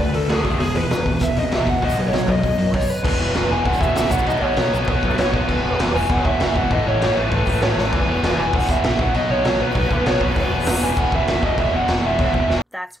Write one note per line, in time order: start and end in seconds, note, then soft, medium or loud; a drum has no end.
0.00 0.13 D2 medium
0.00 0.12 D3 medium
0.00 0.12 A3 medium
0.00 0.15 B4 medium
0.13 0.28 D2 medium
0.13 0.27 D3 medium
0.13 0.28 A3 medium
0.13 0.29 A4 medium
0.13 open hi-hat medium
0.29 0.44 D2 medium
0.29 0.44 D3 medium
0.29 0.44 A3 medium
0.29 0.44 D4 medium
0.29 0.51 G#4 medium
0.29 snare loud
0.29 open hi-hat medium
0.44 0.59 E1 medium
0.44 0.58 E2 medium
0.44 0.58 B2 medium
0.44 0.59 E3 loud
0.44 kick loud
0.44 open hi-hat medium
0.59 0.74 E1 medium
0.59 0.73 E2 medium
0.59 0.73 B2 medium
0.59 0.76 G#4 medium
0.59 open hi-hat medium
0.75 0.90 E1 medium
0.75 0.89 E2 medium
0.75 0.89 B2 medium
0.75 1.19 B4 medium
0.75 open hi-hat medium
0.90 1.05 E1 medium
0.90 1.04 E2 medium
0.90 1.04 B2 medium
0.90 snare loud
0.90 open hi-hat medium
1.06 1.20 E1 medium
1.06 1.20 E2 medium
1.06 1.20 B2 medium
1.06 kick medium
1.06 open hi-hat medium
1.21 1.35 E1 medium
1.21 1.35 E2 medium
1.21 1.35 B2 medium
1.21 1.38 E5 loud
1.21 kick loud
1.21 open hi-hat medium
1.36 1.51 B1 medium
1.36 1.50 E2 medium
1.36 1.51 B2 medium
1.36 1.53 D#5 medium
1.36 open hi-hat medium
1.51 1.66 E1 medium
1.51 1.66 E2 medium
1.51 1.66 B2 medium
1.51 1.66 E3 loud
1.51 1.69 E5 medium
1.51 snare loud
1.51 open hi-hat medium
1.67 1.82 A#1 medium
1.67 1.81 E2 medium
1.67 1.81 B2 medium
1.67 1.84 F#5 medium
1.67 kick medium
1.67 open hi-hat medium
1.82 1.97 B1 medium
1.82 1.97 B2 medium
1.82 1.97 F#3 loud
1.82 1.97 B3 loud
1.82 2.07 D#5 medium
1.82 kick medium
1.82 open hi-hat medium
1.98 2.12 B1 medium
1.98 2.12 B2 medium
1.98 2.12 F#3 medium
1.98 open hi-hat soft
2.08 2.29 C#5 medium
2.13 2.27 B1 medium
2.13 2.27 B2 medium
2.13 2.27 F#3 medium
2.13 snare loud
2.13 open hi-hat medium
2.28 2.43 B1 medium
2.28 2.42 B2 medium
2.28 2.42 F#3 medium
2.28 2.86 D#5 medium
2.28 kick medium
2.28 open hi-hat soft
2.43 2.58 B1 medium
2.43 2.57 B2 medium
2.43 2.58 F#3 medium
2.43 kick loud
2.43 open hi-hat medium
2.58 2.73 F#2 medium
2.58 2.72 B2 medium
2.58 2.73 F#3 medium
2.58 open hi-hat medium
2.74 2.90 C#5 medium
2.74 kick loud
2.74 crash medium
2.90 3.53 B4 medium
3.04 3.14 E1 medium
3.04 3.20 E2 loud
3.04 3.19 B2 loud
3.04 3.18 E3 loud
3.04 kick loud
3.04 crash loud
3.04 crash medium
3.20 3.30 E1 medium
3.20 3.34 E2 medium
3.20 3.34 B2 medium
3.20 3.35 E3 medium
3.35 3.45 E1 medium
3.35 3.49 E2 medium
3.35 3.49 B2 medium
3.35 3.49 E3 medium
3.35 snare loud
3.35 crash medium
3.50 3.60 E1 medium
3.50 3.65 E2 medium
3.50 3.65 B2 medium
3.50 3.65 E3 medium
3.50 3.66 G#5 loud
3.65 3.75 E1 medium
3.65 3.81 E2 loud
3.65 3.80 B2 loud
3.65 3.80 E3 loud
3.65 3.81 F#5 loud
3.65 kick loud
3.65 crash medium
3.81 3.91 E1 medium
3.81 3.95 E2 medium
3.81 3.96 B2 medium
3.81 3.96 E3 medium
3.81 4.11 E5 loud
3.81 kick loud
3.95 4.06 E1 loud
3.95 4.11 E2 medium
3.95 4.10 B2 medium
3.95 4.11 E3 medium
3.95 snare loud
3.95 crash medium
4.11 4.21 B1 medium
4.11 4.26 B2 loud
4.11 4.25 F#3 loud
4.11 4.25 B3 loud
4.11 4.27 F#5 loud
4.11 kick loud
4.26 4.36 B1 loud
4.26 4.40 B2 medium
4.26 4.40 F#3 loud
4.26 4.42 B3 loud
4.26 4.43 D#5 loud
4.26 crash medium
4.41 4.51 B1 loud
4.41 4.57 B2 medium
4.41 4.57 F#3 medium
4.41 4.57 B3 loud
4.41 4.74 C#5 loud
4.56 4.67 B1 medium
4.56 4.71 B2 medium
4.56 4.72 F#3 medium
4.56 4.73 B3 loud
4.56 snare loud
4.56 crash medium
4.72 4.83 B1 medium
4.72 4.88 B2 medium
4.72 4.88 F#3 medium
4.72 4.87 B3 medium
4.72 5.20 B4 loud
4.88 4.97 B1 medium
4.88 5.03 B2 medium
4.88 5.03 F#3 medium
4.88 5.03 B3 loud
4.88 kick loud
4.88 crash medium
5.03 5.13 B1 medium
5.03 5.18 B2 medium
5.03 5.18 F#3 medium
5.03 5.17 B3 loud
5.03 kick loud
5.18 5.28 B1 loud
5.18 5.32 B2 medium
5.18 5.33 F#3 loud
5.18 5.33 B3 loud
5.18 5.35 C#5 loud
5.18 snare loud
5.18 crash medium
5.33 5.49 B1 loud
5.33 5.47 B2 medium
5.33 5.48 F#3 medium
5.33 5.48 B3 loud
5.33 5.97 B4 medium
5.33 kick medium
5.48 5.58 E1 loud
5.48 5.64 E2 loud
5.48 5.63 B2 loud
5.48 5.64 E3 loud
5.48 kick medium
5.48 crash medium
5.64 5.74 E1 loud
5.64 5.78 E2 medium
5.64 5.79 B2 medium
5.64 5.80 E3 medium
5.79 5.89 E1 loud
5.79 5.94 E2 medium
5.79 5.94 B2 loud
5.79 5.93 E3 loud
5.79 snare loud
5.79 crash medium
5.94 6.04 E1 medium
5.94 6.08 E2 medium
5.94 6.09 B2 medium
5.94 6.10 E3 loud
5.94 6.11 G#5 loud
6.09 6.19 E1 medium
6.09 6.24 E2 loud
6.09 6.24 B2 loud
6.09 6.24 E3 loud
6.09 6.26 F#5 loud
6.09 kick loud
6.09 crash medium
6.24 6.35 E1 medium
6.24 6.39 E2 medium
6.24 6.40 B2 medium
6.24 6.41 E3 loud
6.24 6.56 E5 loud
6.24 kick medium
6.40 6.50 E1 loud
6.40 6.55 E2 medium
6.40 6.55 B2 medium
6.40 6.55 E3 medium
6.40 snare loud
6.40 crash medium
6.56 6.65 G#1 loud
6.56 6.71 E2 medium
6.56 6.70 B2 medium
6.56 6.70 E3 loud
6.56 6.72 F#5 loud
6.56 kick loud
6.70 6.81 A1 medium
6.70 6.86 A2 loud
6.70 6.86 E3 loud
6.70 6.85 A3 loud
6.70 6.87 D#5 loud
6.70 kick loud
6.70 crash medium
6.86 6.96 A1 medium
6.86 7.00 A2 medium
6.86 7.00 E3 medium
6.86 7.01 A3 loud
6.86 7.18 C#5 loud
7.01 7.11 A1 medium
7.01 7.16 A2 medium
7.01 7.16 E3 loud
7.01 7.15 A3 loud
7.01 snare loud
7.01 crash medium
7.16 7.27 A1 medium
7.16 7.29 A2 medium
7.16 7.30 E3 medium
7.16 7.30 A3 medium
7.16 7.62 B4 medium
7.30 7.42 A1 medium
7.30 7.47 A2 loud
7.30 7.46 E3 loud
7.30 7.45 A3 loud
7.30 kick loud
7.30 crash medium
7.47 7.57 A1 medium
7.47 7.60 A2 medium
7.47 7.61 E3 medium
7.47 7.61 A3 medium
7.47 kick medium
7.61 7.71 A1 medium
7.61 7.77 A2 medium
7.61 7.77 E3 medium
7.61 7.76 A3 loud
7.61 7.78 C#5 medium
7.61 snare loud
7.61 crash medium
7.77 7.92 A1 medium
7.77 7.92 A2 medium
7.77 7.92 E3 medium
7.77 7.92 A3 medium
7.77 8.41 B4 medium
7.77 snare medium
7.92 8.02 E1 medium
7.92 8.07 E2 medium
7.92 8.07 B2 loud
7.92 8.07 E3 loud
7.92 kick loud
7.92 crash medium
8.08 8.17 E1 medium
8.08 8.22 E2 medium
8.08 8.23 B2 medium
8.08 8.24 E3 medium
8.23 8.33 E1 loud
8.23 8.39 E2 medium
8.23 8.38 B2 medium
8.23 8.37 E3 loud
8.23 snare loud
8.23 crash medium
8.38 8.48 E1 medium
8.38 8.52 E2 medium
8.38 8.52 B2 medium
8.38 8.53 E3 loud
8.38 8.54 G#5 loud
8.53 8.63 E1 medium
8.53 8.69 E2 loud
8.53 8.68 B2 medium
8.53 8.67 E3 loud
8.53 8.70 F#5 loud
8.53 kick loud
8.53 crash medium
8.68 8.79 E1 medium
8.68 8.82 E2 medium
8.68 8.83 B2 medium
8.68 8.84 E3 medium
8.68 9.01 E5 loud
8.68 kick loud
8.84 8.94 A#1 loud
8.84 8.98 E2 medium
8.84 8.97 B2 medium
8.84 8.99 E3 medium
8.84 snare loud
8.84 crash medium
8.98 9.09 B1 medium
8.98 9.14 B2 loud
8.98 9.13 F#3 loud
8.98 9.14 B3 loud
8.98 9.16 F#5 loud
8.98 kick loud
9.14 9.24 B1 medium
9.14 9.29 B2 loud
9.14 9.29 F#3 loud
9.14 9.31 B3 loud
9.14 9.31 D#5 loud
9.14 crash medium
9.30 9.40 B1 medium
9.30 9.44 B2 medium
9.30 9.43 F#3 loud
9.30 9.44 B3 loud
9.30 9.62 C#5 medium
9.44 9.55 B1 loud
9.44 9.58 B2 medium
9.44 9.59 F#3 loud
9.44 9.60 B3 loud
9.44 snare loud
9.44 crash medium
9.60 9.70 B1 medium
9.60 9.75 B2 medium
9.60 9.74 F#3 loud
9.60 9.75 B3 loud
9.60 10.08 B4 medium
9.75 9.85 B1 medium
9.75 9.89 B2 medium
9.75 9.90 F#3 loud
9.75 9.91 B3 loud
9.75 kick loud
9.75 crash medium
9.91 10.00 B1 medium
9.91 10.06 B2 medium
9.91 10.05 F#3 medium
9.91 10.05 B3 medium
9.91 kick loud
10.06 10.16 B1 loud
10.06 10.20 B2 medium
10.06 10.21 F#3 medium
10.06 10.22 B3 loud
10.06 10.22 C#5 medium
10.06 snare loud
10.06 crash medium
10.21 10.31 B1 loud
10.21 10.36 B2 medium
10.21 10.36 F#3 medium
10.21 12.62 B3 loud
10.21 10.85 B4 medium
10.21 kick medium
10.36 10.46 E1 medium
10.36 10.53 E2 loud
10.36 10.51 B2 loud
10.36 10.51 E3 loud
10.36 kick loud
10.36 crash medium
10.51 10.61 E1 medium
10.51 10.67 E2 medium
10.51 10.67 B2 medium
10.51 10.68 E3 loud
10.66 10.77 E1 medium
10.66 10.83 E2 loud
10.66 10.82 B2 loud
10.66 10.82 E3 loud
10.66 snare loud
10.66 crash medium
10.82 10.91 E1 medium
10.82 10.97 E2 medium
10.82 10.97 B2 loud
10.82 10.98 E3 loud
10.82 10.98 G#5 loud
10.97 11.07 E1 medium
10.97 11.14 E2 medium
10.97 11.12 B2 loud
10.97 11.13 E3 loud
10.97 11.12 F#5 medium
10.97 kick loud
10.97 crash medium
11.12 11.22 E1 medium
11.12 11.27 E2 medium
11.12 11.27 B2 medium
11.12 11.29 E3 loud
11.12 11.45 E5 loud
11.12 kick medium
11.27 11.37 E1 loud
11.27 11.44 E2 medium
11.27 11.42 B2 medium
11.27 11.42 E3 medium
11.27 snare loud
11.27 crash medium
11.43 11.53 E1 loud
11.43 11.58 E2 medium
11.43 11.58 B2 medium
11.43 11.59 E3 medium
11.43 11.58 D#5 medium
11.43 kick medium
11.58 11.68 E1 medium
11.58 11.74 E2 medium
11.58 11.74 B2 loud
11.58 11.73 E3 loud
11.58 11.75 E5 loud
11.58 kick loud
11.58 crash medium
11.73 11.83 E1 loud
11.73 11.87 E2 medium
11.73 11.89 B2 medium
11.73 11.89 E3 loud
11.73 12.06 F#5 loud
11.88 11.98 E1 medium
11.88 12.03 E2 medium
11.88 12.02 B2 loud
11.88 12.02 E3 loud
11.88 snare loud
11.88 crash medium
12.03 12.13 E1 medium
12.03 12.18 E2 medium
12.03 12.18 B2 medium
12.03 12.19 E3 loud
12.03 12.48 E5 medium
12.19 12.29 E1 medium
12.19 12.34 E2 loud
12.19 12.34 B2 loud
12.19 12.33 E3 loud
12.19 kick loud
12.19 crash medium
12.34 12.44 E1 medium
12.34 12.48 E2 medium
12.34 12.48 B2 medium
12.34 12.49 E3 medium
12.34 kick loud
12.49 12.59 E1 loud
12.49 12.62 E2 medium
12.49 12.62 B2 medium
12.49 12.62 E3 medium
12.49 snare medium